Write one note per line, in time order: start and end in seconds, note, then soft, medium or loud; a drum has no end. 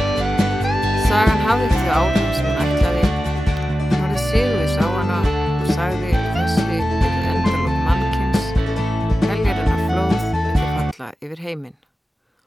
0.00 0.16 G3 medium
0.00 0.14 A3 medium
0.00 0.18 B3 loud
0.00 0.15 D4 medium
0.00 0.16 G4 medium
0.00 1.69 G4 medium
0.00 0.16 A4 loud
0.00 0.16 B4 medium
0.00 1.68 B4 medium
0.00 0.23 D5 loud
0.00 1.69 A5 medium
0.00 3.44 D6 medium
0.07 shaker soft
0.16 0.32 G1 loud
0.16 0.38 A3 medium
0.16 0.39 B3 medium
0.16 0.39 D4 medium
0.16 0.39 G4 medium
0.16 0.41 A4 medium
0.16 0.39 B4 medium
0.16 ride medium
0.16 shaker medium
0.22 0.64 F#5 loud
0.38 0.54 G1 medium
0.38 0.50 G3 medium
0.38 0.50 A3 medium
0.38 1.07 B3 medium
0.38 0.51 D4 medium
0.38 0.50 G4 medium
0.38 1.05 A4 medium
0.38 0.49 B4 medium
0.38 snare loud
0.38 ride loud
0.38 shaker loud
0.50 0.62 D4 soft
0.50 0.62 G4 medium
0.50 0.61 B4 medium
0.50 shaker soft
0.60 0.75 G1 medium
0.60 0.73 A3 medium
0.60 0.73 D4 medium
0.60 0.72 G4 medium
0.60 0.71 B4 medium
0.60 1.25 A5 loud
0.60 ride medium
0.60 shaker medium
0.72 0.95 D4 soft
0.72 0.94 G4 soft
0.72 0.93 B4 medium
0.82 0.98 G1 loud
0.82 ride loud
0.82 shaker medium
0.94 1.03 D4 soft
0.94 1.03 G4 soft
0.94 1.03 B4 medium
1.03 1.20 G2 loud
1.03 1.25 A3 medium
1.03 1.25 D4 medium
1.03 1.26 G4 medium
1.03 1.28 A4 medium
1.03 1.26 B4 medium
1.03 kick loud
1.03 ride medium
1.03 shaker medium
1.08 1.28 B3 medium
1.26 1.42 D2 medium
1.26 1.48 G3 medium
1.26 1.46 A3 medium
1.26 1.50 B3 loud
1.26 1.47 D4 medium
1.26 1.47 G4 medium
1.26 1.48 A4 loud
1.26 1.48 B4 medium
1.26 kick loud
1.26 snare loud
1.26 ride loud
1.26 shaker medium
1.32 1.78 A5 loud
1.38 shaker soft
1.47 1.65 G1 loud
1.47 1.59 A3 medium
1.47 1.71 B3 medium
1.47 1.58 D4 medium
1.47 1.58 G4 medium
1.47 1.70 A4 medium
1.47 1.57 B4 medium
1.47 ride medium
1.47 shaker medium
1.58 1.69 D4 medium
1.58 1.70 G4 soft
1.58 1.70 B4 medium
1.69 1.86 C2 loud
1.69 1.92 C3 medium
1.69 1.92 E3 medium
1.69 1.92 G3 medium
1.69 1.92 D4 medium
1.69 1.92 E4 medium
1.69 1.91 G4 loud
1.69 1.93 C5 loud
1.69 2.58 C5 medium
1.69 2.58 E5 medium
1.69 2.58 G5 medium
1.69 kick loud
1.69 ride loud
1.69 shaker loud
1.77 1.98 F#5 loud
1.83 shaker soft
1.92 2.08 C2 medium
1.92 2.14 G3 medium
1.92 2.15 D4 medium
1.92 2.15 E4 medium
1.92 2.14 G4 medium
1.92 2.16 C5 medium
1.92 ride medium
1.92 shaker medium
1.97 2.39 E5 loud
2.04 shaker soft
2.15 2.30 A1 loud
2.15 2.26 C3 medium
2.15 2.27 E3 medium
2.15 2.26 G3 medium
2.15 2.26 D4 medium
2.15 2.25 E4 medium
2.15 2.58 G4 medium
2.15 2.24 C5 medium
2.15 snare loud
2.15 ride loud
2.15 shaker loud
2.26 2.37 G3 soft
2.26 2.37 D4 soft
2.26 2.37 E4 medium
2.26 2.37 C5 soft
2.26 shaker soft
2.37 2.52 C2 loud
2.37 2.49 G3 medium
2.37 2.49 D4 medium
2.37 2.49 E4 medium
2.37 2.48 C5 medium
2.37 ride medium
2.37 shaker medium
2.42 2.64 E5 medium
2.48 2.60 G3 soft
2.48 2.59 D4 soft
2.48 2.60 E4 soft
2.48 2.60 C5 soft
2.48 snare soft
2.59 2.74 D2 loud
2.59 2.71 D3 medium
2.59 2.71 A3 medium
2.59 2.71 D4 medium
2.59 2.71 F#4 medium
2.59 3.47 A4 medium
2.59 2.69 D5 medium
2.59 3.48 D5 medium
2.59 3.27 D5 medium
2.59 3.47 F#5 medium
2.59 ride medium
2.59 shaker loud
2.70 2.82 D4 soft
2.70 2.82 F#4 soft
2.70 2.81 D5 medium
2.81 2.96 B1 loud
2.81 3.02 A3 medium
2.81 3.02 D4 medium
2.81 3.02 F#4 medium
2.81 3.03 D5 medium
2.81 kick loud
2.81 ride medium
2.81 shaker medium
3.02 3.18 D2 medium
3.02 3.25 D3 medium
3.02 3.23 A3 medium
3.02 3.24 D4 medium
3.02 3.24 F#4 medium
3.02 3.25 D5 medium
3.02 kick loud
3.02 snare loud
3.02 ride loud
3.02 shaker loud
3.15 shaker soft
3.24 3.41 D2 medium
3.24 3.36 A3 medium
3.24 3.36 D4 medium
3.24 3.34 F#4 medium
3.24 3.34 D5 medium
3.24 ride medium
3.24 shaker medium
3.35 3.45 D4 soft
3.35 3.47 F#4 medium
3.35 3.46 D5 medium
3.35 shaker soft
3.46 3.67 D2 medium
3.46 3.80 D3 medium
3.46 3.80 A3 medium
3.46 3.80 D4 medium
3.46 3.80 F#4 medium
3.46 3.78 D5 medium
3.46 kick loud
3.46 closed hi-hat medium
3.59 snare soft
3.69 3.90 D2 medium
3.69 closed hi-hat medium
3.80 3.90 D4 soft
3.80 3.90 F#4 soft
3.80 3.91 D5 medium
3.90 4.12 D2 medium
3.90 4.13 D3 medium
3.90 4.12 A3 medium
3.90 4.12 D4 medium
3.90 4.13 F#4 medium
3.90 4.13 D5 medium
3.90 snare loud
3.90 closed hi-hat medium
4.13 4.34 B1 medium
4.13 4.36 A3 medium
4.13 4.36 D4 medium
4.13 4.36 F#4 medium
4.13 4.36 D5 medium
4.13 4.79 D5 loud
4.13 closed hi-hat medium
4.34 4.56 G1 medium
4.34 5.22 G2 medium
4.34 5.22 D3 medium
4.34 4.47 G3 medium
4.34 5.23 B3 medium
4.34 4.47 D4 medium
4.34 4.46 G4 medium
4.34 kick loud
4.34 closed hi-hat medium
4.39 4.45 B4 medium
4.46 4.81 D4 soft
4.46 4.80 G4 soft
4.46 4.80 B4 soft
4.58 4.78 D2 medium
4.58 closed hi-hat medium
4.80 5.00 G1 medium
4.80 4.92 G3 medium
4.80 4.92 D4 medium
4.80 4.92 G4 medium
4.80 5.05 B4 medium
4.80 4.91 B4 medium
4.80 snare loud
4.80 closed hi-hat medium
4.92 5.01 D4 soft
4.92 5.02 G4 soft
4.92 5.03 B4 soft
5.02 5.22 G2 medium
5.02 5.13 G3 medium
5.02 5.13 D4 medium
5.02 5.14 G4 medium
5.02 5.24 A4 medium
5.02 5.13 B4 medium
5.02 closed hi-hat medium
5.14 5.24 D4 soft
5.14 5.24 G4 soft
5.14 5.25 B4 medium
5.23 5.44 D2 medium
5.23 5.58 D3 medium
5.23 5.58 A3 medium
5.23 5.58 D4 medium
5.23 5.58 F#4 medium
5.23 5.68 A4 medium
5.23 5.57 A4 medium
5.23 kick loud
5.23 closed hi-hat medium
5.46 5.67 D2 medium
5.46 closed hi-hat medium
5.58 5.68 D4 soft
5.58 5.68 F#4 soft
5.58 5.69 A4 soft
5.58 snare soft
5.68 5.89 D2 medium
5.68 5.91 D3 medium
5.68 5.89 A3 medium
5.68 5.90 D4 medium
5.68 5.90 F#4 medium
5.68 5.91 A4 medium
5.68 snare loud
5.68 closed hi-hat medium
5.90 6.12 G#1 medium
5.90 6.02 A3 medium
5.90 6.01 D4 medium
5.90 6.01 F#4 medium
5.90 5.99 A4 medium
5.90 closed hi-hat medium
6.00 6.13 D4 soft
6.00 6.13 F#4 soft
6.00 6.12 A4 soft
6.12 6.33 A1 medium
6.12 7.00 A2 medium
6.12 7.00 E3 medium
6.12 6.24 A3 medium
6.12 6.23 C#4 medium
6.12 6.23 E4 medium
6.12 6.22 A4 medium
6.12 6.34 G5 medium
6.12 kick loud
6.12 closed hi-hat medium
6.23 6.57 A3 soft
6.23 6.57 C#4 soft
6.23 6.57 E4 soft
6.23 6.57 A4 soft
6.35 6.55 E2 medium
6.35 6.55 G5 loud
6.35 closed hi-hat medium
6.56 6.77 A1 medium
6.56 6.69 A2 medium
6.56 6.69 E3 medium
6.56 6.68 A3 medium
6.56 6.67 C#4 medium
6.56 6.67 E4 medium
6.56 6.66 A4 medium
6.56 6.78 G5 medium
6.56 snare loud
6.56 closed hi-hat medium
6.67 6.79 A3 soft
6.67 6.79 C#4 soft
6.67 6.79 E4 soft
6.67 6.79 A4 medium
6.79 7.00 E1 medium
6.79 6.91 A3 medium
6.79 6.90 C#4 medium
6.79 6.90 E4 medium
6.79 6.88 A4 medium
6.79 7.47 A5 medium
6.79 closed hi-hat medium
6.90 7.00 A3 soft
6.90 7.02 C#4 soft
6.90 7.02 E4 medium
6.90 7.01 A4 medium
7.01 7.21 F1 medium
7.01 7.88 F2 medium
7.01 7.88 C3 medium
7.01 7.35 F3 medium
7.01 7.35 A3 medium
7.01 7.35 C4 medium
7.01 7.34 F4 medium
7.01 7.32 A4 medium
7.01 kick loud
7.01 closed hi-hat medium
7.23 7.44 F1 loud
7.23 closed hi-hat medium
7.34 7.45 C4 soft
7.34 7.45 F4 soft
7.34 7.45 A4 soft
7.45 7.65 F1 medium
7.45 7.68 F3 medium
7.45 7.65 A3 medium
7.45 7.67 C4 medium
7.45 7.68 F4 medium
7.45 7.68 A4 medium
7.45 7.66 C6 medium
7.45 snare loud
7.45 closed hi-hat medium
7.66 7.87 D2 medium
7.66 7.89 A3 medium
7.66 7.90 C4 medium
7.66 7.90 F4 medium
7.66 7.91 A4 medium
7.66 8.53 A5 loud
7.66 closed hi-hat medium
7.89 8.10 C2 medium
7.89 8.55 F2 medium
7.89 8.55 C3 medium
7.89 8.56 F3 medium
7.89 8.01 A3 medium
7.89 8.01 C4 medium
7.89 8.00 F4 medium
7.89 7.99 A4 medium
7.89 kick loud
7.89 closed hi-hat medium
8.00 8.33 C4 soft
8.00 8.34 F4 soft
8.00 8.33 A4 medium
8.11 8.32 C2 loud
8.11 closed hi-hat medium
8.33 8.54 G#1 medium
8.33 8.56 F3 medium
8.33 8.54 A3 medium
8.33 8.55 C4 medium
8.33 8.55 F4 medium
8.33 8.56 A4 medium
8.33 snare loud
8.33 closed hi-hat loud
8.55 8.76 A1 medium
8.55 9.43 A2 medium
8.55 9.44 E3 medium
8.55 8.66 A3 medium
8.55 8.66 C#4 medium
8.55 8.65 E4 medium
8.55 8.65 A4 medium
8.55 kick loud
8.55 closed hi-hat medium
8.66 8.75 A3 medium
8.66 8.76 C#4 medium
8.66 8.76 E4 medium
8.66 8.76 A4 medium
8.76 8.99 A1 medium
8.76 9.10 A2 medium
8.76 9.11 E3 medium
8.76 9.11 A3 medium
8.76 9.10 C#4 medium
8.76 9.09 E4 medium
8.76 9.08 A4 medium
8.76 closed hi-hat medium
9.00 9.22 A1 medium
9.00 closed hi-hat medium
9.10 9.21 A3 soft
9.10 9.22 C#4 soft
9.10 9.21 E4 medium
9.10 9.22 A4 medium
9.10 kick medium
9.10 snare soft
9.21 9.43 A1 medium
9.21 9.44 A2 medium
9.21 9.45 E3 medium
9.21 9.41 A3 medium
9.21 9.42 C#4 medium
9.21 9.43 E4 medium
9.21 9.43 A4 loud
9.21 snare loud
9.21 closed hi-hat medium
9.43 9.65 G1 medium
9.43 9.55 A3 medium
9.43 9.55 C#4 medium
9.43 9.55 E4 medium
9.43 9.55 A4 medium
9.43 kick medium
9.43 closed hi-hat medium
9.47 10.33 A2 medium
9.47 10.33 E3 medium
9.47 9.70 F#5 medium
9.56 9.65 A3 soft
9.56 9.66 C#4 soft
9.56 9.66 E4 soft
9.56 9.67 A4 soft
9.66 9.87 E2 loud
9.66 9.77 A3 medium
9.66 9.78 C#4 medium
9.66 9.77 E4 medium
9.66 9.76 A4 medium
9.66 9.88 A5 medium
9.66 kick loud
9.66 closed hi-hat medium
9.77 10.09 A3 soft
9.77 10.09 C#4 soft
9.77 10.09 E4 soft
9.77 10.09 A4 medium
9.89 10.09 E2 medium
9.89 10.10 F#5 medium
9.89 closed hi-hat medium
10.09 10.31 A1 medium
10.09 10.21 A2 medium
10.09 10.21 E3 medium
10.09 10.22 A3 medium
10.09 10.22 C#4 medium
10.09 10.21 E4 medium
10.09 10.21 A4 medium
10.09 10.32 F#5 medium
10.09 snare loud
10.09 closed hi-hat medium
10.22 10.32 A3 soft
10.22 10.33 C#4 soft
10.22 10.33 E4 soft
10.22 10.33 A4 soft
10.33 10.53 E2 medium
10.33 10.45 A3 medium
10.33 10.44 C#4 medium
10.33 10.44 E4 medium
10.33 10.42 A4 medium
10.33 10.58 A5 medium
10.33 closed hi-hat medium
10.44 10.56 A3 soft
10.44 10.56 C#4 soft
10.44 10.56 E4 soft
10.44 10.55 A4 soft
10.54 10.75 D2 medium
10.54 10.89 D3 medium
10.54 10.89 A3 medium
10.54 10.89 D4 medium
10.54 10.89 F#4 medium
10.54 10.91 A4 medium
10.54 10.88 A4 medium
10.54 10.91 D5 soft
10.54 10.77 F#5 medium
10.54 10.91 F#5 medium
10.54 10.91 D6 medium
10.54 kick loud
10.54 closed hi-hat medium
10.54 shaker medium
10.77 10.91 D2 medium
10.77 10.91 F#5 medium
10.77 closed hi-hat medium
10.77 shaker medium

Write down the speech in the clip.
Sagan hafði ekki þau áhrif sem hún ætlaði. Hann horfið sigurvis á hana og sagði að þessi yrði endalók mannkins, heljarinnar flóð myndi falla yfir heiminn.